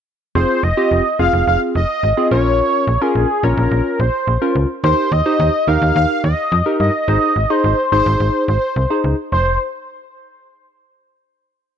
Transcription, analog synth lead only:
0.35 0.65 C5 loud
0.63 1.19 D#5 loud
1.19 1.45 F5 loud
1.48 1.60 F5 loud
1.76 2.28 D#5 loud
2.32 3.03 C#5 loud
3.01 3.45 G#4 medium
3.44 4.01 A#4 loud
4.00 4.56 C5 medium
4.84 5.13 C5 loud
5.12 5.70 D#5 loud
5.68 5.95 F5 loud
5.96 6.22 F5 loud
6.24 6.76 D#5 loud
6.80 7.52 D#5 loud
7.50 7.92 C5 medium
7.92 8.44 C5 medium
8.48 9.00 C5 medium
9.32 9.58 C5 medium

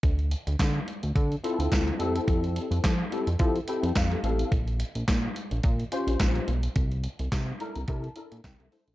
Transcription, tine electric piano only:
1.43 1.99 C4 loud
1.43 1.99 E4 medium
1.43 2.00 F4 medium
1.43 1.99 A4 loud
2.00 2.90 C4 medium
2.00 2.90 E4 medium
2.00 2.90 G4 medium
2.00 2.90 A4 medium
3.11 3.28 C4 medium
3.11 3.28 E4 medium
3.11 3.28 G4 medium
3.11 3.28 A4 loud
3.40 3.56 C4 medium
3.40 3.56 E4 medium
3.40 3.56 G4 medium
3.40 3.56 A4 medium
3.68 3.90 C4 medium
3.68 3.90 E4 medium
3.68 3.90 G4 medium
3.68 3.91 A4 loud
3.68 3.94 G5 medium
3.96 4.22 F5 medium
4.11 4.18 G4 loud
4.11 4.18 A4 loud
4.24 4.52 C4 medium
4.24 4.52 E4 medium
4.24 4.52 G4 medium
4.24 4.52 A4 medium
4.24 4.50 F5 medium
5.92 6.50 C#4 loud
5.92 6.50 F4 loud
5.92 6.50 G4 medium
5.92 6.50 C5 loud
7.60 7.76 D4 medium
7.60 7.76 E4 medium
7.60 7.77 A4 medium
7.60 7.77 A#4 loud
7.60 7.86 A#5 medium
7.88 8.04 D4 medium
7.88 8.04 E4 medium
7.88 8.04 A4 medium
7.88 8.04 A#4 medium
7.88 8.40 A5 medium
8.16 8.38 D4 medium
8.16 8.39 E4 medium
8.16 8.39 A4 medium
8.16 8.39 A#4 medium
8.44 8.59 G5 medium
8.59 8.66 A4 medium
8.59 8.66 A#4 loud
8.59 8.94 E5 medium
8.71 8.94 D4 medium
8.71 8.94 E4 medium
8.71 8.94 A4 medium
8.71 8.94 C5 medium

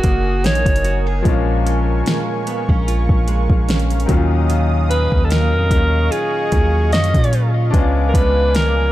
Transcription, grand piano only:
0.00 1.20 D#3 medium
0.00 1.21 G#3 medium
0.00 1.22 A#3 medium
0.00 1.23 C#4 medium
0.00 1.24 F#4 medium
1.22 4.04 F3 medium
1.22 4.05 G#3 medium
1.26 4.06 A#3 medium
1.26 4.07 C#4 medium
1.26 4.08 F4 medium
4.06 7.30 A#2 medium
4.06 7.28 D#3 medium
4.06 7.29 F#3 medium
4.12 7.31 C#4 medium
4.12 7.32 F4 medium
7.71 8.91 G#3 medium
7.71 8.91 B3 medium
7.71 8.91 D4 medium
7.76 8.91 C#4 medium
7.76 8.91 F4 medium

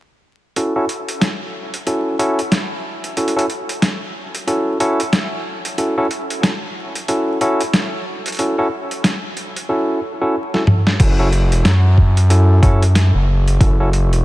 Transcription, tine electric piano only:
0.56 0.73 C#4 medium
0.56 0.73 E4 medium
0.56 0.73 F#4 medium
0.56 0.73 A4 medium
0.76 0.84 C#4 medium
0.76 0.84 E4 medium
0.76 0.84 F#4 medium
0.76 0.84 A4 medium
1.87 2.16 C#4 medium
1.87 2.16 E4 medium
1.87 2.16 F#4 medium
1.87 2.16 A4 medium
2.19 2.39 C#4 medium
2.19 2.39 E4 medium
2.19 2.39 F#4 medium
2.19 2.39 A4 medium
3.17 3.34 C#4 medium
3.17 3.34 E4 medium
3.17 3.34 F#4 medium
3.17 3.34 A4 medium
3.36 3.45 C#4 medium
3.36 3.45 E4 medium
3.36 3.45 F#4 medium
3.36 3.45 A4 medium
4.47 4.77 C#4 medium
4.47 4.77 E4 medium
4.47 4.77 F#4 medium
4.47 4.77 A4 medium
4.80 5.00 C#4 medium
4.80 5.00 E4 medium
4.80 5.00 F#4 medium
4.80 5.00 A4 medium
5.78 5.95 C#4 medium
5.78 5.95 E4 medium
5.78 5.95 F#4 medium
5.78 5.95 A4 medium
5.98 6.06 C#4 medium
5.98 6.06 E4 medium
5.98 6.06 F#4 medium
5.98 6.06 A4 medium
7.08 7.38 C#4 medium
7.08 7.38 E4 medium
7.08 7.38 F#4 medium
7.08 7.38 A4 medium
7.41 7.61 C#4 medium
7.41 7.61 E4 medium
7.41 7.61 F#4 medium
7.41 7.61 A4 loud
8.39 8.56 C#4 medium
8.39 8.56 E4 medium
8.39 8.56 F#4 medium
8.39 8.56 A4 medium
8.58 8.67 C#4 medium
8.58 8.67 E4 medium
8.58 8.67 F#4 medium
8.58 8.67 A4 medium
9.69 9.99 C#4 medium
9.69 9.99 E4 medium
9.69 9.99 F#4 medium
9.69 9.99 A4 medium
10.21 10.35 C#4 medium
10.21 10.35 E4 medium
10.21 10.35 F#4 medium
10.21 10.35 A4 medium
10.54 10.62 C#4 medium
10.54 10.62 E4 medium
10.54 10.62 F#4 medium
10.54 10.62 A4 medium
11.00 11.16 C#4 medium
11.00 11.16 E4 medium
11.00 11.16 F#4 medium
11.00 11.16 A4 medium
11.19 11.27 C#4 medium
11.19 11.27 E4 medium
11.19 11.27 F#4 medium
11.19 11.27 A4 medium
12.30 12.60 C#4 medium
12.30 12.60 E4 medium
12.30 12.60 F#4 medium
12.30 12.60 A4 medium
12.62 12.82 C#4 medium
12.62 12.82 E4 medium
12.62 12.82 F#4 medium
12.62 12.82 A4 loud
13.60 13.77 C#4 medium
13.60 13.77 E4 medium
13.60 13.77 F#4 medium
13.60 13.77 A4 medium
13.80 13.88 C#4 medium
13.80 13.88 E4 medium
13.80 13.88 F#4 medium
13.80 13.88 A4 medium

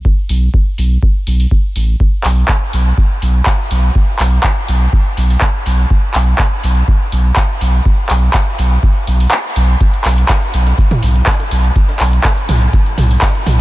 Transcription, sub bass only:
0.29 0.49 B1 medium
0.78 0.97 B1 loud
1.27 1.46 B1 medium
1.76 1.95 A1 medium
2.24 2.44 B1 loud
2.73 2.93 B1 medium
3.22 3.41 B1 loud
3.71 3.90 B1 medium
4.20 4.39 B1 loud
4.68 4.88 B1 medium
5.17 5.36 B1 loud
5.66 5.85 B1 medium
6.15 6.34 B1 medium
6.64 6.83 B1 loud
7.12 7.32 B1 loud
7.61 7.80 B1 medium
8.10 8.29 B1 loud
8.59 8.78 B1 loud
9.07 9.27 B1 loud
9.56 9.75 B1 medium
10.05 10.24 B1 loud
10.54 10.73 B1 loud
11.03 11.22 B1 loud
11.51 11.71 B1 medium
12.00 12.19 B1 loud
12.49 12.68 B1 loud
12.98 13.17 B1 loud
13.46 13.60 B1 medium

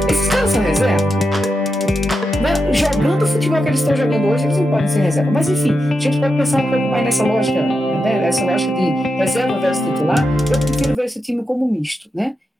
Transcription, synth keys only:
0.00 2.93 G3 medium
0.00 2.95 G4 medium
0.00 2.97 B4 medium
0.00 2.99 D5 medium
2.94 6.51 D3 medium
2.94 6.53 A3 medium
3.01 6.55 F4 medium
3.01 6.57 C5 medium
6.53 10.10 C3 medium
6.53 10.12 G3 medium
6.60 10.13 E4 medium
6.60 10.15 C5 medium
10.12 10.95 D3 medium
10.12 10.95 A3 medium
10.19 10.95 F4 medium
10.19 10.95 C5 medium

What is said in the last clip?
Esses caras são reserva? Né? Jogando o futebol que eles estão jogando hoje, eles não podem ser reserva. Mas, enfim, a gente pode pensar um pouco mais nessa lógica, né? nessa lógica de reserva versus titular. Eu prefiro ver esse time como misto, né?